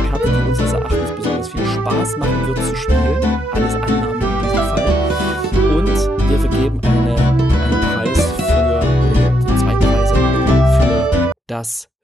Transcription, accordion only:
0, 0, Header, 1, 2, 480
1, 0, Start_track
1, 0, Key_signature, 1, "major"
1, 0, Tempo, 329308
1, 370, Time_signature, 4, 2, 24, 8
1, 16504, End_track
2, 0, Start_track
2, 0, Title_t, "Accordion"
2, 0, Program_c, 0, 21
2, 0, Note_on_c, 0, 69, 77
2, 373, Note_on_c, 0, 71, 99
2, 378, Note_off_c, 0, 69, 0
2, 851, Note_on_c, 0, 69, 84
2, 866, Note_off_c, 0, 71, 0
2, 1325, Note_on_c, 0, 68, 91
2, 1345, Note_off_c, 0, 69, 0
2, 1808, Note_on_c, 0, 66, 73
2, 1822, Note_off_c, 0, 68, 0
2, 2303, Note_off_c, 0, 66, 0
2, 2307, Note_on_c, 0, 67, 89
2, 2767, Note_on_c, 0, 69, 94
2, 2792, Note_off_c, 0, 67, 0
2, 3253, Note_on_c, 0, 71, 106
2, 3263, Note_off_c, 0, 69, 0
2, 3746, Note_off_c, 0, 71, 0
2, 3746, Note_on_c, 0, 69, 86
2, 4215, Note_on_c, 0, 72, 102
2, 4232, Note_off_c, 0, 69, 0
2, 4707, Note_off_c, 0, 72, 0
2, 4708, Note_on_c, 0, 71, 100
2, 5178, Note_on_c, 0, 69, 102
2, 5193, Note_off_c, 0, 71, 0
2, 6144, Note_on_c, 0, 67, 99
2, 6162, Note_off_c, 0, 69, 0
2, 7096, Note_on_c, 0, 66, 98
2, 7125, Note_off_c, 0, 67, 0
2, 7995, Note_off_c, 0, 66, 0
2, 8062, Note_on_c, 0, 64, 77
2, 8538, Note_on_c, 0, 62, 76
2, 8550, Note_off_c, 0, 64, 0
2, 9028, Note_off_c, 0, 62, 0
2, 9031, Note_on_c, 0, 64, 86
2, 9278, Note_off_c, 0, 64, 0
2, 9300, Note_on_c, 0, 64, 73
2, 9743, Note_off_c, 0, 64, 0
2, 9976, Note_on_c, 0, 64, 77
2, 11910, Note_on_c, 0, 66, 91
2, 11951, Note_off_c, 0, 64, 0
2, 13822, Note_on_c, 0, 67, 100
2, 13879, Note_off_c, 0, 66, 0
2, 15739, Note_on_c, 0, 69, 90
2, 15794, Note_off_c, 0, 67, 0
2, 16182, Note_off_c, 0, 69, 0
2, 16208, Note_on_c, 0, 71, 102
2, 16504, Note_off_c, 0, 71, 0
2, 16504, End_track
0, 0, End_of_file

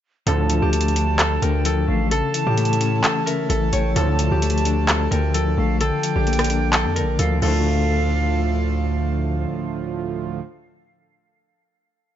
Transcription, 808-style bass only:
0, 0, Header, 1, 2, 480
1, 0, Start_track
1, 0, Key_signature, -1, "minor"
1, 0, Tempo, 461538
1, 279, Time_signature, 4, 2, 24, 8
1, 12639, End_track
2, 0, Start_track
2, 0, Title_t, "808-style bass"
2, 0, Program_c, 0, 38
2, 277, Note_on_c, 0, 38, 116
2, 630, Note_off_c, 0, 38, 0
2, 645, Note_on_c, 0, 38, 106
2, 1445, Note_off_c, 0, 38, 0
2, 1478, Note_on_c, 0, 38, 102
2, 1939, Note_off_c, 0, 38, 0
2, 1958, Note_on_c, 0, 33, 101
2, 2311, Note_off_c, 0, 33, 0
2, 2565, Note_on_c, 0, 45, 107
2, 3134, Note_off_c, 0, 45, 0
2, 3638, Note_on_c, 0, 33, 110
2, 3869, Note_off_c, 0, 33, 0
2, 3878, Note_on_c, 0, 33, 103
2, 4109, Note_off_c, 0, 33, 0
2, 4118, Note_on_c, 0, 38, 111
2, 4471, Note_off_c, 0, 38, 0
2, 4486, Note_on_c, 0, 38, 104
2, 5285, Note_off_c, 0, 38, 0
2, 5318, Note_on_c, 0, 38, 104
2, 5779, Note_off_c, 0, 38, 0
2, 5798, Note_on_c, 0, 34, 107
2, 6151, Note_off_c, 0, 34, 0
2, 6405, Note_on_c, 0, 34, 110
2, 7125, Note_on_c, 0, 41, 100
2, 7141, Note_off_c, 0, 34, 0
2, 7302, Note_on_c, 0, 34, 100
2, 7317, Note_off_c, 0, 41, 0
2, 7469, Note_off_c, 0, 34, 0
2, 7478, Note_on_c, 0, 38, 111
2, 7709, Note_off_c, 0, 38, 0
2, 7718, Note_on_c, 0, 38, 112
2, 9836, Note_off_c, 0, 38, 0
2, 12639, End_track
0, 0, End_of_file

